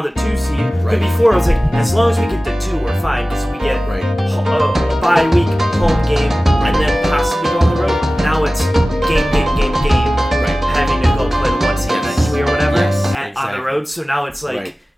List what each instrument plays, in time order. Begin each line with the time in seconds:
0.16 sub bass C2, nylon-string guitar C3 G3 A#3 D#4, cavaquinho D#4 A#4 C5 D#5
0.44 cavaquinho D#4 A#4 C5 D#5
0.57 sub bass C3, nylon-string guitar G3 A#3 D#4, cavaquinho D#4 A#4 C5 D#5
0.73 sub bass F2, nylon-string guitar G2
0.88 cavaquinho A#4 C5 D#5
1.01 nylon-string guitar G3 A#3 D#4, cavaquinho D#4 A#4 C5 D#5
1.15 cavaquinho A#4 C5 D#5
1.30 sub bass A#1, nylon-string guitar A#2 G#3 C4 D#4, cavaquinho F4 A#4 D#5 G#5
1.46 cavaquinho A#4 D#5 G#5
1.72 sub bass A#2, nylon-string guitar G#3 C4 D#4, cavaquinho F4 A#4 D#5 G#5
1.88 sub bass F2, nylon-string guitar F3
2.04 cavaquinho A#4 D#5 G#5
2.16 nylon-string guitar G#3 C4 D#4, cavaquinho F4 A#4 D#5 G#5
2.30 sub bass G#1, cavaquinho A#4 D#5 G#5
2.45 sub bass G1, nylon-string guitar G2 F3 B3 D4, cavaquinho F4 G4 B4 D5
2.73 cavaquinho F4 G4 B4 D5
2.87 sub bass G2, nylon-string guitar F3 B3 D4, cavaquinho F4 G4 B4 D5
3.03 sub bass G1, nylon-string guitar D3
3.17 cavaquinho G4 B4 D5
3.30 nylon-string guitar F3 B3 D4, cavaquinho F4 G4 B4 D5
3.43 cavaquinho G4 B4 D5
3.59 sub bass G1, nylon-string guitar G2 D#3 A#3 C4, cavaquinho D#4 A#4 C5 D#5
3.74 cavaquinho A#4 C5 D#5
4.01 sub bass G2, nylon-string guitar D#3 A#3 C4, cavaquinho D#4 A#4 C5 D#5
4.18 nylon-string guitar G2, sub bass G2, cavaquinho G4
4.32 cavaquinho A#4 C5 D#5
4.44 nylon-string guitar D#3 A#3 C4, cavaquinho D#4 A#4 C5 D#5
4.59 sub bass G2, cavaquinho A#4 C5 D#5
4.74 sub bass C2, nylon-string guitar C3 A#3 D#4 G4, cavaquinho D#4 A#4 C5 D#5, pandeiro, maracas, surdo
4.89 cavaquinho A#4 C5 D#5, pandeiro, maracas
5.02 nylon-string guitar A#3 D#4 G4, cavaquinho D#4 A#4 C5 D#5, pandeiro, maracas
5.15 cavaquinho D#4 A#4 C5 D#5, pandeiro, maracas, surdo
5.32 nylon-string guitar G2, sub bass G2, pandeiro, maracas, surdo
5.46 nylon-string guitar A#3 D#4 G4, cavaquinho A#4 C5 D#5, pandeiro, maracas
5.58 cavaquinho D#4 A#4 C5 D#5, pandeiro, maracas
5.73 sub bass G2, nylon-string guitar G#3 C4 D#4, cavaquinho A#4 C5 D#5, pandeiro, maracas, surdo
5.88 sub bass A#1, nylon-string guitar A#2, cavaquinho F4 A#4 D#5 G#5, pandeiro, maracas, surdo
6.03 pandeiro, maracas
6.16 nylon-string guitar G#3 C4 D#4, cavaquinho F4 A#4 D#5 G#5, pandeiro, maracas
6.30 sub bass F2, cavaquinho F4 A#4 D#5 G#5, pandeiro, maracas, surdo
6.46 sub bass G#1, nylon-string guitar F3, cavaquinho G#4, pandeiro, maracas, surdo
6.60 nylon-string guitar G#3 C4 D#4, cavaquinho A#4 D#5 G#5, pandeiro, maracas
6.73 cavaquinho F4 A#4 C5 D#5 G#5, pandeiro
6.88 nylon-string guitar D4 F4 B4, cavaquinho D5, pandeiro, maracas, surdo
7.02 sub bass G1, nylon-string guitar G3, cavaquinho F4 G4 B4 D5, pandeiro, maracas, surdo
7.18 cavaquinho G4 B4 D5, pandeiro, maracas
7.31 cavaquinho F4 G4 B4 D5, pandeiro, maracas
7.44 nylon-string guitar D4 F4 B4, cavaquinho F4 G4 B4 C5 D5, pandeiro, maracas, surdo
7.60 sub bass D2, nylon-string guitar D3, pandeiro, maracas, surdo
7.75 nylon-string guitar D4 F4 B4, cavaquinho G4 B4 D5, pandeiro, maracas
7.88 cavaquinho F4 G4 A#4 B4 D5, pandeiro
8.01 sub bass D2, nylon-string guitar C4 D#4 A#4, cavaquinho G4 B4 D5, pandeiro, maracas, surdo
8.17 sub bass G1, nylon-string guitar G3, cavaquinho D#4 A#4 C5 D#5, pandeiro, maracas, surdo
8.34 pandeiro, maracas
8.45 cavaquinho D#4 A#4 C5 D#5, pandeiro
8.59 sub bass G2, nylon-string guitar C4 D#4 A#4, cavaquinho D#4 A#4 C5 D#5, pandeiro, maracas, surdo
8.74 sub bass E1, nylon-string guitar G3, cavaquinho A#4, pandeiro, maracas, surdo
8.89 nylon-string guitar C4 D#4 A#4, cavaquinho A#4 C5 D#5, pandeiro, maracas
9.02 cavaquinho D#4 A#4 C5 D#5, pandeiro
9.15 cavaquinho D5, pandeiro, maracas, surdo
9.31 sub bass F1, nylon-string guitar F3 C4 D#4 G#4, cavaquinho D#4 G#4 C5 F5, pandeiro, maracas, surdo
9.46 cavaquinho G#4 C5 F5, pandeiro, maracas
9.60 nylon-string guitar C4 D#4 G#4, cavaquinho D#4 G#4 C5 F5, pandeiro
9.73 cavaquinho D#4 G#4 C5 F5, pandeiro, maracas, surdo
9.89 sub bass C2, nylon-string guitar C3, cavaquinho G#4, pandeiro, maracas, surdo
10.05 nylon-string guitar C4 D#4 G#4, cavaquinho G#4 C5 F5, pandeiro, maracas
10.17 cavaquinho D#4 G#4 C5 F5, pandeiro, maracas
10.31 sub bass C2, nylon-string guitar C4 D4 G#4, cavaquinho G#4 C5 D5 F5, pandeiro, maracas, surdo
10.47 sub bass F1, nylon-string guitar F3, cavaquinho F4 G#4 C5 D5, pandeiro, maracas, surdo
10.62 cavaquinho C5, pandeiro, maracas
10.75 nylon-string guitar C4 D4 G#4, cavaquinho F4 G#4 C5 D5, pandeiro, maracas, surdo
10.88 sub bass G#1, cavaquinho F4 G#4 C5 D5, pandeiro, maracas, surdo
11.04 sub bass F1, nylon-string guitar F3, cavaquinho G#4, pandeiro, maracas, surdo
11.18 nylon-string guitar C4 D4 G#4, cavaquinho G#4 C5 D5, pandeiro, maracas
11.31 cavaquinho F4 G#4 C5 D5, pandeiro, maracas
11.45 nylon-string guitar F3 C4 D4, cavaquinho C5, pandeiro, maracas, surdo
11.61 sub bass G1, nylon-string guitar G2, cavaquinho F4 G4 C5 D5, pandeiro, maracas, surdo
11.76 cavaquinho G4 C5 D5, pandeiro, maracas
11.89 nylon-string guitar F3 C4 D4, cavaquinho F4 G4 C5 D5, pandeiro, maracas
12.03 cavaquinho F4 G4 C5 D5, pandeiro, maracas, surdo
12.18 sub bass D2, nylon-string guitar D3, pandeiro, maracas, surdo
12.33 nylon-string guitar F3 C4 D4, cavaquinho G4 C5 D5, pandeiro, maracas
12.46 cavaquinho F4 G4 C5 D5, pandeiro
12.60 sub bass D2, nylon-string guitar F3 C4 D4, cavaquinho G4 C5 D5, pandeiro, maracas, surdo
12.76 nylon-string guitar G2, sub bass G2, cavaquinho F4 G4 C5 D5, pandeiro, maracas, surdo
12.91 pandeiro, maracas
13.04 nylon-string guitar F3 C4 D4, cavaquinho F4 G4 C5 D5, pandeiro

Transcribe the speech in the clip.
the two seed Right. right. before I was like as long as we get the two we're fine because we get Right. ho- uh, a bye week home game Right. Mm-hmm. and then possibly go on the road now it's game game game game Right. having to go play the one seed Yes. eventually or whatever Yes, at, on the road so now it's like Right.